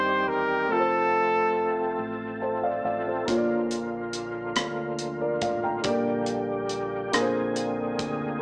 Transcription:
Already playing: G2 D#3 G3 C4 D#4 G4 C5
0.27 E2 A#4
0.68 F1 F3 A3 C4 F4 A4
0.72 A4 A#4
0.79 C5
1.99 A1
2.42 A4 C5 A5
2.63 D5 F5
2.85 A1 D5 F5
3.07 A4 C5
3.26 A#1 A#2 D3 A#3 D4 F4, kick, closed hi-hat
3.30 C#5
3.37 D5
3.71 closed hi-hat
4.13 closed hi-hat
4.56 D2, cross-stick, closed hi-hat
4.99 closed hi-hat
5.21 A#4 D5
5.42 A1 D5 F5, kick, closed hi-hat
5.64 G5 A#5
5.82 A#1 A#2 G3 A3 D4 G4 D5, kick, closed hi-hat
5.89 A#3
6.26 closed hi-hat
6.69 closed hi-hat
7.12 A#1 A#2 D3 A#3 C4 D4 G#4 A#4, cross-stick, closed hi-hat
7.21 C5
7.56 closed hi-hat
7.99 D2, kick, closed hi-hat

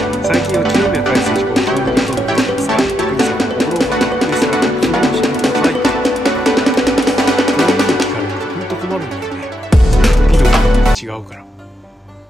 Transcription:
Already playing: G2 D3 A3 D4 G4 B4 F#5, riser
0.04 F#4
0.13 B3, closed hi-hat
0.24 G4 D5
0.34 B3, snare, closed hi-hat
0.45 A4, closed hi-hat
0.49 closed hi-hat
0.54 B3 D5, closed hi-hat
0.65 A3 D4 G4 B4 F#5
0.74 A3 B3 D4 G4 B4 F#5, snare, closed hi-hat
0.85 F#4 D5
0.95 B3, closed hi-hat
1.06 A3 D4 G4 B4 F#5
1.15 B3 B4, snare, closed hi-hat
1.26 A3 D4 G4 A4 B4 F#5, closed hi-hat
1.36 B3 G4, closed hi-hat
1.47 B4
1.56 A2 E3 C#4 F#4 G4, snare, closed hi-hat
1.67 A3 E4 G4 C#5 G5
1.76 C#4, closed hi-hat
1.87 A4 B4
1.97 C#4, snare, closed hi-hat
2.08 C#5, closed hi-hat
2.13 closed hi-hat
2.17 C#4 C#5, closed hi-hat
2.28 A3 E4 G4 C#5 E5 G5
2.38 C#4, snare, closed hi-hat
2.49 G4 B4
2.58 C#4, closed hi-hat
2.69 A3 E4 G4 A4 C#5 A5
2.78 C#4 G4, snare, closed hi-hat
2.89 C#5, closed hi-hat
2.99 A3 C#4 E4 F#4 G4 C#5 A5, closed hi-hat
3.10 E5
3.19 D2 D3 A3 B3 D4 E4 F#4 A4 B4 F#5, snare, closed hi-hat
3.30 F#4
3.40 B3, snare, closed hi-hat
3.51 A4 B4
3.60 B3, snare, closed hi-hat
3.71 B4, closed hi-hat
3.76 closed hi-hat
3.80 D4 B4, snare, open hi-hat
3.92 A3 D4 F#4 B4 D5 F#5
4.01 A3 B3 D4 F#4 B4 F#5, snare, closed hi-hat
4.12 F#4 B4
4.21 B3, snare, closed hi-hat
4.32 A3 D4 F#4 A4 B4 F#5
4.42 B3 A4, snare, closed hi-hat
4.53 A3 D4 F#4 B4 F#5, closed hi-hat
4.62 D4 F#4, snare, closed hi-hat
4.73 D5
4.83 B3 E4, snare, closed hi-hat
4.94 A3 D4 F#4 B4 F#5
5.03 B3, snare, closed hi-hat
5.14 A4
5.23 B3, snare, closed hi-hat
5.34 B4, closed hi-hat
5.39 closed hi-hat
5.44 D4 B4, snare, open hi-hat
5.55 A3 D4 F#4 B4 D5 F#5
5.64 B3, snare, closed hi-hat
5.75 F#4 B4
5.85 A3 B3 D4 F#4 B4 A5, snare, closed hi-hat
5.96 A4
6.05 B3 B4, snare, closed hi-hat
6.16 B4, closed hi-hat
6.25 A3 D4 F#4 B4 C#5 F#5, snare, closed hi-hat
6.36 D5
6.46 G2 A3 B3 D4 G4 A4 B4 F#5, snare, closed hi-hat
6.57 F#4, snare
6.66 B3, snare, closed hi-hat
6.77 G4 B4, snare
6.87 B3, snare, closed hi-hat
6.98 A4, snare, closed hi-hat
7.02 closed hi-hat
7.07 D4 B4, snare, open hi-hat
7.18 A3 D4 G4 B4 F#5, snare
7.27 A3 B3 D4 G4 B4 F#5, snare, closed hi-hat
7.38 F#4 B4, snare
7.48 B3, snare, closed hi-hat
7.59 A3 D4 G4 B4 F#5, snare
7.68 B3 A4, snare, closed hi-hat
7.79 A3 D4 G4 A4 B4 F#5, snare, closed hi-hat
7.89 D4 F#4, snare, closed hi-hat
8.00 B4, snare
8.09 C#4
8.20 G4
8.29 C#4
8.41 A4
8.50 C#4
8.61 C#5
8.70 E4
8.81 E5
8.91 C#4
9.02 G4
9.11 C#4
9.22 A4
9.32 C#4
9.43 C#5
9.52 E4
9.63 E5
9.72 D1 A3 B3 D4 F#4 A4 B4 F#5, kick, closed hi-hat, crash, impact
9.83 F#4
9.93 B3, closed hi-hat
10.04 A4 B4, snare
10.13 B3, closed hi-hat
10.24 B4
10.34 D4 B4, open hi-hat
10.39 closed hi-hat
10.45 D1 A3 D4 F#4 B4 D5 F#5
10.54 D1 A3 B3 D4 F#4 B4 F#5, clap, closed hi-hat
10.65 F#4 B4
10.74 B3, closed hi-hat
10.85 D1 A3 D4 F#4 A4 B4 F#5

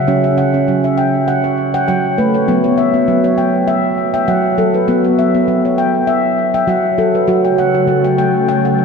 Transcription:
Already playing: F#5
0.08 F#3 C#4
0.24 E5
0.38 F#5
0.54 C#4
0.68 F#3
0.84 E5
0.98 G5
1.28 F#5
1.44 C#5
1.74 F#5 G5
1.88 F#3 G5
2.18 A3 B4
2.34 C#5
2.48 F#3 B3
2.64 C#5
2.78 E5
2.94 B3
3.08 F#3
3.24 C#5
3.38 G5
3.68 E5
4.14 E5 G5
4.28 F#3 F#5
4.58 F#3 A4
4.74 B4
4.88 F#3 B3
5.05 C#5
5.19 E5
5.35 B3
5.48 F#3
5.65 C#5
5.78 G5
6.07 E5
6.54 E5 G5
6.68 F#3 F#5
6.98 F#3 A4
7.15 B4
7.28 C#3 F#3 A3 F#4
7.45 G5
7.58 F#5
7.75 F#4
7.88 F#3
8.04 G5
8.18 G5
8.48 G5
8.65 F#5

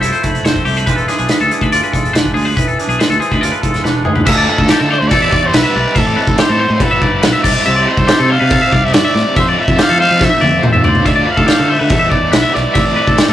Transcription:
Already playing: C2 F3 A3 C4
0.01 E4 E5, closed hi-hat
0.12 C5, closed hi-hat
0.22 F1 A3 B4, kick, closed hi-hat
0.35 closed hi-hat
0.43 F1 C4 C5, snare, closed hi-hat
0.56 kick, closed hi-hat
0.65 C2 A3 G4, open hi-hat
0.77 B4, closed hi-hat
0.86 E1 E3 G#3 D4 F4 B4, kick, closed hi-hat
0.96 A4, closed hi-hat
1.08 D4 G#4, snare, closed hi-hat
1.19 B1 G#4, closed hi-hat
1.29 G#3 B4, snare, closed hi-hat
1.40 D2 A4, closed hi-hat
1.51 D4 G#4, closed hi-hat
1.61 D2 B4, kick, closed hi-hat
1.72 F4 D5, closed hi-hat
1.83 B4, closed hi-hat
1.92 E1 G#3 A4, kick, closed hi-hat
2.05 closed hi-hat
2.13 E1 D4 B4, snare, closed hi-hat
2.25 kick, closed hi-hat
2.34 D2 G#3 G#4, open hi-hat
2.45 B4
2.57 E1 E3 B4, kick, closed hi-hat
2.68 A4, closed hi-hat
2.78 D4 G#4, closed hi-hat
2.88 B1 G#4, closed hi-hat
2.99 G#3 B4, snare, closed hi-hat
3.09 D2 A4, closed hi-hat
3.20 C4 G#4, closed hi-hat
3.32 D2 D4 B4, kick, closed hi-hat
3.41 F4 D5, closed hi-hat
3.52 B4, closed hi-hat
3.61 E1 G#3 A4, kick, closed hi-hat
3.74 snare, closed hi-hat
3.84 E1 D4 B4, snare
4.05 D2 G#3 G#4, mid tom
4.15 B4, floor tom
4.26 D2 D3 A3 D4 F4 A4 E5, kick, crash
4.38 D5
4.47 A3 D4 F4 B4
4.58 D2 A4, kick
4.68 D3 A3 D4 F4 G4, snare, crash
4.79 D3 A4
4.90 D3 A3 D4 F4 C5 D5
4.99 D2 B4 C5
5.08 E3 G3 A4 D5, kick, crash
5.12 B3 E4
5.22 E5
5.32 E2 B3 E4 D5, kick
5.36 G3
5.46 C5
5.53 B1 E3 G3 B3 E4 B4, snare, crash
5.63 E5
5.75 B1 G3 B3 E4 D5
5.94 A1 A2 E3 A3 C4 E4 A4 E5, kick, crash
6.06 D5
6.16 A3 C4 E4 B4
6.27 A1 A4, kick
6.37 E3 A3 C4 E4 G4 C5, snare, crash
6.49 A2 A4
6.58 A2 E3 A3 C4 E4 C5
6.70 A2 B4
6.80 G1 G2 D3 F3 B3 F4 A4 B4, kick, crash
6.91 E5
7.02 G1 F3 B3 F4 D5, kick
7.22 B1 G2 D3 F3 B3 F4 B4, snare, crash
7.33 E5
7.43 C2 G3 C4 E4 D5, kick, snare, crash
7.48 C3
7.65 C2 C3 G3 C4 E4 C5 E5, crash
7.76 D5
7.87 G3 C4 E4 B4
7.97 C2 A4, kick
8.07 C3 G3 C4 E4 G4, snare, crash
8.19 C3 A4
8.30 C3 G3 C4 E4 C5 F5
8.40 C3 B4
8.50 C3 G3 C4 E4 A4, kick, crash
8.62 E5
8.72 C2 G3 C4 E4 D5, kick
8.85 E5
8.93 G2 C3 G3 C4 E4 B4 D5, snare, crash
9.05 E5
9.14 A2 G3 C4 E4 D5, snare
9.36 F2 F3 A3 C4 F4 C5 E5, kick, crash
9.48 D5
9.58 A3 C4 F4 B4 E5
9.68 F2 A4, kick
9.77 F3 A3 C4 F4 G4, snare, crash
9.82 F5
9.89 F3 A4
9.99 F3 A3 C4 F4 C5 F5
10.11 F3 B4
10.19 F3 A3 C4 F4 A4, kick, snare
10.25 E5
10.30 E5
10.41 F2 A3 C4 F4 D5, high tom
10.62 E2 F3 A3 C4 F4 C5, mid tom
10.73 E5, mid tom
10.84 D2 A3 C4 F4 C5 D5, floor tom
10.95 floor tom
11.05 D2 D3 A3 D4 F4 D5 E5, kick, crash
11.16 D5
11.25 A3 D4 F4 B4
11.30 F5
11.37 D2 A4, kick
11.47 D3 A3 D4 G4 F5, snare, crash
11.52 F4
11.58 D3 A4
11.68 A3 D4 F4 C5 E5
11.73 D3
11.79 D3 B4
11.88 E2 E3 G3 B3 E4 A4, kick, crash
11.99 E5
12.10 E2 B3 E4 D5, kick
12.14 G3
12.31 B1 E3 G3 B3 E4 B4 E5, snare, crash
12.42 E5
12.53 B1 G3 B3 E4 D5, snare
12.74 A1 A2 E3 A3 C4 E4 E5, kick, crash
12.85 D5
12.95 A3 C4 E4 B4
13.07 A1 A4, kick
13.17 E3 A3 C4 E4 G4, snare, crash
13.28 A2 A4

